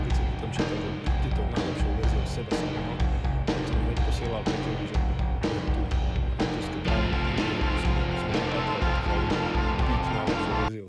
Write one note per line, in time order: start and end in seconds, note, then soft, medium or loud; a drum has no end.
0.10 0.28 F1 medium
0.10 kick loud
0.10 crash medium
0.33 0.51 F1 medium
0.55 0.92 F1 medium
0.55 crash medium
0.59 snare loud
1.06 1.24 F1 medium
1.06 kick loud
1.06 crash medium
1.31 1.49 F1 medium
1.31 kick medium
1.54 1.72 F1 medium
1.54 snare loud
1.54 crash medium
1.80 1.97 F1 medium
1.80 kick medium
2.03 2.39 F1 medium
2.03 kick loud
2.03 crash medium
2.51 2.69 F1 loud
2.51 snare loud
2.51 crash medium
2.76 2.94 F1 medium
2.99 3.17 F1 loud
2.99 kick loud
2.99 crash medium
3.24 3.42 F1 medium
3.24 kick medium
3.47 3.66 F1 loud
3.47 snare loud
3.47 crash medium
3.72 3.90 F1 medium
3.72 kick medium
3.96 4.15 F1 loud
3.96 kick loud
3.96 crash medium
4.22 4.39 F1 medium
4.46 4.81 F1 medium
4.46 snare loud
4.46 crash medium
4.94 5.12 F1 loud
4.94 kick loud
4.94 crash soft
5.19 5.37 F1 medium
5.19 kick medium
5.41 5.59 F1 medium
5.41 snare loud
5.41 crash medium
5.67 5.85 F1 medium
5.67 kick medium
5.91 6.27 F1 medium
5.91 kick loud
5.91 crash medium
6.16 kick medium
6.39 6.57 F1 medium
6.39 snare loud
6.39 crash medium
6.63 6.81 F1 medium
6.85 7.06 F1 medium
6.85 7.32 F3 medium
6.85 7.34 A3 loud
6.85 7.14 C4 medium
6.85 7.11 F4 loud
6.85 7.03 A4 loud
6.85 7.04 C5 medium
6.85 7.04 F5 loud
6.85 kick loud
6.85 crash medium
6.91 7.09 A4 loud
7.09 7.30 F1 medium
7.09 7.36 F4 medium
7.09 7.37 A4 medium
7.09 7.28 A4 medium
7.09 kick medium
7.14 7.34 C4 medium
7.14 7.29 C5 medium
7.14 7.29 F5 medium
7.33 7.53 F1 medium
7.33 8.78 F3 medium
7.33 8.29 A3 loud
7.33 7.61 C4 loud
7.33 7.59 F4 loud
7.37 7.56 A4 loud
7.37 7.53 A4 medium
7.37 7.53 C5 medium
7.37 7.54 F5 loud
7.37 snare loud
7.37 crash medium
7.56 8.32 F4 medium
7.56 8.34 A4 medium
7.61 7.79 F1 medium
7.61 8.32 C4 medium
7.61 7.77 A4 loud
7.61 7.77 C5 loud
7.61 7.77 F5 loud
7.61 kick medium
7.84 8.02 F1 loud
7.84 8.01 A4 medium
7.84 8.01 C5 medium
7.84 8.02 F5 medium
7.84 kick loud
7.84 crash medium
8.08 8.26 F1 medium
8.08 8.25 A4 medium
8.08 8.26 C5 medium
8.08 8.26 F5 medium
8.29 8.67 F1 medium
8.29 8.78 A3 medium
8.29 8.58 C4 medium
8.33 8.55 F4 medium
8.33 8.50 A4 medium
8.33 8.53 A4 medium
8.33 8.50 C5 medium
8.33 8.51 D5 medium
8.33 snare loud
8.33 crash medium
8.54 8.81 F4 medium
8.54 8.81 A4 medium
8.54 8.73 A4 loud
8.54 8.73 C5 loud
8.54 8.73 E5 loud
8.58 8.80 C4 medium
8.78 8.99 F1 medium
8.78 9.28 F3 medium
8.78 9.29 A3 medium
8.78 9.08 C4 loud
8.78 9.05 F4 loud
8.78 8.97 A4 loud
8.78 8.97 C5 medium
8.78 8.97 F5 loud
8.78 kick loud
8.82 9.02 A4 loud
8.82 crash soft
9.03 9.24 F1 medium
9.03 9.31 F4 medium
9.03 9.32 A4 medium
9.03 kick medium
9.08 9.31 C4 medium
9.08 9.23 A4 medium
9.08 9.23 C5 medium
9.08 9.23 F5 medium
9.28 9.46 F1 loud
9.28 9.79 F3 medium
9.28 9.79 A3 loud
9.28 9.57 C4 loud
9.28 snare loud
9.28 crash medium
9.32 9.55 F4 loud
9.32 9.47 A4 medium
9.32 9.52 A4 loud
9.32 9.48 C5 medium
9.32 9.47 F5 medium
9.53 9.72 F1 medium
9.53 10.28 C4 medium
9.53 10.27 F4 medium
9.53 10.30 A4 medium
9.53 9.71 A4 loud
9.53 9.71 C5 loud
9.53 kick medium
9.58 9.72 F5 loud
9.79 10.14 F1 medium
9.79 9.96 A4 medium
9.79 9.96 C5 medium
9.79 9.96 D5 medium
9.79 kick loud
9.79 crash medium
10.04 10.20 A4 medium
10.04 10.19 C5 medium
10.04 10.20 F5 medium
10.26 10.45 F1 medium
10.26 10.68 A3 medium
10.26 10.54 C4 medium
10.26 10.50 F4 medium
10.26 10.44 A4 medium
10.26 10.44 C5 medium
10.26 snare loud
10.26 crash medium
10.30 10.48 A4 medium
10.30 10.45 F5 loud
10.49 10.68 B1 medium
10.49 10.68 F4 medium
10.49 10.68 A4 medium
10.54 10.68 C4 medium
10.54 10.68 A4 loud
10.54 10.68 C5 loud
10.54 10.68 F5 loud